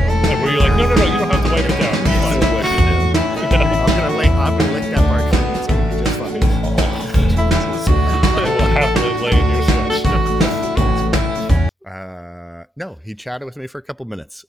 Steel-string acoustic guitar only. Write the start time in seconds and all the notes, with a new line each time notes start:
0.10 A3 C#4 E4
0.25 A2 E3 A3 C#4 E4
0.46 A3 C#4 E4
0.61 E2 B2 E3 G#3 B3 E4
0.82 E3 G#3 B3 E4
0.97 E2 B2 E3 G#3 B3 E4
1.18 E3 G#3 B3 E4
1.32 E3 G#3 B3 E4
1.54 E3 G#3 B3 E4
1.69 E2 B2 E3 G#3 B3 E4
1.91 E3 G#3 B3 E4
2.05 A2 E3 A3 C#4 E4
2.27 A3 C#4 E4
2.41 A2 E3 A3 C#4 E4
2.63 A3 C#4 E4
2.78 E3 A3 C#4 E4
3.00 A3 C#4 E4
3.15 A2 E3 A3 C#4 E4
3.36 A3 C#4 E4
3.51 A2 E3 A3 C#4 E4
3.73 A3 C#4 E4
3.87 A2 E3 A3 C#4 E4
4.10 A3 C#4 E4
4.24 E3 A3 C#4 E4
4.45 A3 C#4 E4
4.60 A2 E3 A3 C#4 E4
4.82 A3 C#4 E4
4.98 D3 A3 D4 F#4
5.19 A3 D4 F#4
5.34 D3 A3 D4 F#4
5.54 A3 D4 F#4
5.69 D3 A3 D4 F#4
5.91 A3 D4 F#4
6.05 D3 A3 D4 F#4
6.27 A3 D4 F#4
6.41 A2 E3 A3 C#4 E4
6.63 A3 C#4 E4
6.77 A2 E3 A3 C#4 E4
7.00 A3 C#4 E4
7.15 E3 A3 C#4 E4
7.36 A3 C#4 E4
7.52 A2 E3 A3 C#4 E4
7.73 A3 C#4 E4
7.88 D3 A3 D4 F#4
8.10 A3 D4 F#4
8.24 D3 A3 D4 F#4
8.46 A3 D4 F#4
8.61 D3 A3 D4 F#4
8.82 A3 D4 F#4
8.96 D3 A3 D4 F#4
9.17 A3 D4 F#4
9.31 D3 A3 D4 F#4
9.53 A3 D4 F#4
9.68 D3 A3 D4 F#4
9.90 A3 D4 F#4
10.05 D3 A3 D4 F#4
10.27 A3 D4 F#4
10.42 D3 A3 D4 F#4
10.63 A3 D4 F#4
10.78 A2 E3 A3 C#4 E4
11.00 A3 C#4 E4
11.14 A2 E3 A3 C#4 E4
11.36 A3 C#4 E4
11.50 E3 A3 C#4 E4